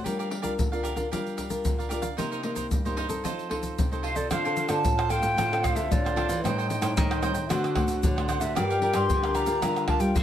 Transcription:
0.04 G3 D4 F4 G4 A#4 D5 F5, pandeiro, shaker, surdo
0.19 G4 A#4 D5 F5, pandeiro, shaker
0.30 G4 A#4 D5 F5, pandeiro
0.42 D4 F4 G4 A#4 D5 F5, pandeiro, shaker, surdo
0.58 D3, pandeiro, shaker, surdo
0.72 D4 F4 A#4 D5 F5, pandeiro, shaker
0.83 G4 A#4 D5 F5, pandeiro, shaker
0.96 D4 F4 A#4 D5 F5, pandeiro, shaker, surdo
1.11 G3 D4 F4 G4 A#4 D5 F5, pandeiro, shaker, surdo
1.27 pandeiro, shaker
1.37 G4 A#4 D5 F5, pandeiro, shaker, surdo
1.49 D4 F4 A#4, pandeiro, shaker, surdo
1.65 D3, pandeiro, shaker, surdo
1.78 A#4 D5 F5, pandeiro, shaker
1.89 D4 F4 G4 A#4 D5 F5, pandeiro, shaker
2.02 A#4 D5 F5, pandeiro, shaker, surdo
2.17 C3 A#3 D#4 G4 A#4 C5 D#5, pandeiro, shaker, surdo
2.31 D#4 A#4 C5 D#5, pandeiro, shaker
2.43 A#3 D#4 G4 A#4 C5 D#5, pandeiro
2.55 D#4 A#4 C5 D#5, pandeiro, shaker, surdo
2.71 G2, pandeiro, shaker, surdo
2.85 A#3 D#4 G4 A#4 C5 D#5, pandeiro, shaker
2.97 D#4 A#4 C5 D#5, pandeiro
3.08 C4 D#4 A4 A#4 C5 D#5, pandeiro, shaker, surdo
3.24 F3 F4 A4 C5 D#5, pandeiro, shaker, surdo
3.39 pandeiro, shaker
3.49 C4 D#4 F4 A4 C5 D#5, pandeiro, surdo
3.63 pandeiro, shaker, surdo
3.78 C3, pandeiro, shaker, surdo
3.92 C4 D#4 A4 C5 D#5, pandeiro, shaker
4.03 F4 A4 C5 D#5 F5, pandeiro
4.15 C4 F4 A4 C5 D5 D#5, pandeiro, shaker, surdo
4.31 D3 D4 F4 A4 C5 F5, pandeiro, tamborim, shaker, surdo
4.45 C4 D4 F4 A4 C5 F5, pandeiro, shaker
4.56 D4 A4 C5 F5, pandeiro, shaker
4.68 D3 C4 D4 F4 A4 C5 F5 A5, pandeiro, tamborim, shaker
4.84 A2, pandeiro, shaker, surdo
4.98 A4 C5 F5, pandeiro, tamborim, shaker
5.09 C4 D4 F4 A4 C5 F5 G5, pandeiro, tamborim, shaker
5.22 A2 A4 C5 F5, pandeiro, shaker
5.37 A2 D3 D4 A4 C5 F5, pandeiro, tamborim, shaker, surdo
5.52 C4 F4 A4, pandeiro, tamborim, shaker
5.63 D4 A4 C5 F5, pandeiro, tamborim, shaker, surdo
5.75 D3 C4 F4 A4 E5, pandeiro, shaker
5.91 A2 D3 D5, pandeiro, shaker, surdo
6.05 A4 C5 F5, pandeiro, tamborim, shaker
6.16 C4 D4 F4 A4 C5 F5, pandeiro, tamborim
6.28 E3 A4 C5 F5, pandeiro, shaker
6.44 A2 G3 C4 D#4 A4 C5 D#5 G5, pandeiro, tamborim, shaker, surdo
6.58 A4 C5 D#5 G5, pandeiro, shaker
6.70 A4 C5 D#5 G5, pandeiro, shaker
6.81 A2 G3 C4 D#4 A4 C5 D#5 G5, pandeiro, tamborim, shaker
6.97 A2 D#3 D#4, pandeiro, shaker, surdo
7.11 C5 D#5 G5, pandeiro, tamborim, shaker
7.22 G3 C4 D#4 A4 C5 D#5 G5, pandeiro, tamborim, shaker
7.34 D#3 C5 D#5 G5, pandeiro, shaker
7.49 D3 A3 C4 D4 F#4 C5 D5 F#5, pandeiro, tamborim, shaker, surdo
7.64 pandeiro, tamborim, shaker
7.75 A3 C4 D4 F#4 C5 D5 F#5, pandeiro, tamborim, surdo
7.88 D3, pandeiro, shaker
8.03 A2 D3, pandeiro, shaker, surdo
8.16 A3 C4 F#4 C5 D5 F#5, pandeiro, tamborim, shaker
8.28 D4 C5 D5 F#5, pandeiro, tamborim, shaker
8.40 D3 C5 D5 E5 F#5, pandeiro, shaker
8.55 G2 G3 D4 F4 G4 A#4 D5 F5 G5, pandeiro, tamborim, shaker, surdo
8.70 G4 A#4 D5 F5, pandeiro, shaker
8.81 D4 F4 G4 A#4 D5 F5, pandeiro
8.94 G2 G4 A#4 D5 F5 C6, pandeiro, tamborim, shaker
9.09 D3, pandeiro, shaker, surdo
9.23 D4 F4 A#4 D5 F5, pandeiro, tamborim, shaker
9.34 G4 A#4 D5 F5 A#5, pandeiro, tamborim, shaker
9.46 D3 D4 F4 A#4 D5 F5, pandeiro, shaker
9.62 D3 G3 D4 F4 G4 A#4 D5 F5, pandeiro, tamborim, shaker, surdo
9.76 pandeiro, tamborim, shaker
9.87 D4 F4 G4 A#4 D5 F5 A5, pandeiro, tamborim, surdo
10.00 G3 G5, pandeiro, shaker
10.15 G2 D3 F5, pandeiro, shaker, surdo

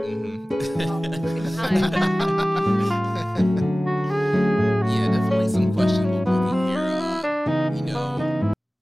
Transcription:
Already playing: A3 C#4 G#4 B4
0.50 C#4 G#4 B4
0.75 E3
1.23 C#4 G#4 B4
1.70 E3 G3 D4 F#4
1.94 G3 D4 F#4
2.20 G4
2.65 A2 G3 C#4 F4
2.90 F4
3.37 F#3 A3 C4 C#4
3.61 D3
3.86 F#4
4.11 G#4
4.33 F#3 A3 C#4
4.58 A2
4.83 F#4
5.06 F#3 A3 C#4
5.31 C#4
5.54 G#2 F#3 C4 E4
5.77 F#3 C4 D#4 E4
6.05 C#4
6.26 F#3 B3 C4 E4
6.50 F#3 C4 E4
6.76 D#4
7.00 E4
7.23 D4
7.46 C#3 E3 B3 D#4
7.70 G#3
7.95 B3
8.17 E3 B3 D#4
8.41 G#2 E4

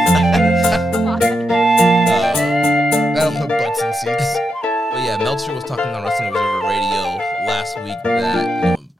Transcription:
Already playing: F5 A5
0.05 F2 A4 C5 F5, shaker
0.23 D5 G5
0.33 A3 A4 C5 F5
0.38 F5
0.48 C5 F5
0.63 C3 A4 C5 F5, shaker
0.92 A3 A4 C5 F5, shaker
1.06 C5 F5
1.20 A#2 A#4 D5 F5, shaker
1.49 A#3 A#4 D5 F5 A#5
1.54 A5
1.63 D5 F5
1.78 F3 A#4 D5 F5, shaker
2.06 A#3 A#4 D5 F5, shaker
2.20 D5 F5 G5
2.34 D3 A4 D5 E5 F5, shaker
2.49 F5
2.63 D4 A4 D5 F5, shaker
2.77 D5 F5
2.92 A3 A4 D5 F5, shaker
3.20 D4 A4 D5 F5, shaker
3.35 D5 F5
3.49 A#4 D5 F5
3.66 A5
3.77 A#4 D5 F5 G5
3.91 D5 F5
4.06 A#4 D5 F5
4.34 A#4 D5 F5 G5
4.49 D5 F5
4.54 C6
4.63 E4 A4 C#5 E5 A5
4.91 E4 A4 E5 A5
5.05 E4 A4 A5
5.19 E4 A4 C#5 E5 A5
5.49 E4 A4 E5 A5
5.64 E4 A4 A5
5.77 A4 C5 F5
6.04 A4 C5 F5 G5
6.21 C5 F5
6.32 A4 C5 F5 C6 D6
6.61 A4 C5 F5 A5
6.75 C5 F5
6.90 A4 D5 F5
7.05 G5
7.19 A4 D5 F5
7.34 D5 F5
7.47 A4 D5 F5
7.75 A4 D5 F5
7.89 D5 F5
8.04 A#2 A#4 D5 F5
8.22 A5
8.32 A#3 D4 F4 A#4 D5 F5 G5
8.47 D5 F5
8.62 F2 A#4 D5 F5

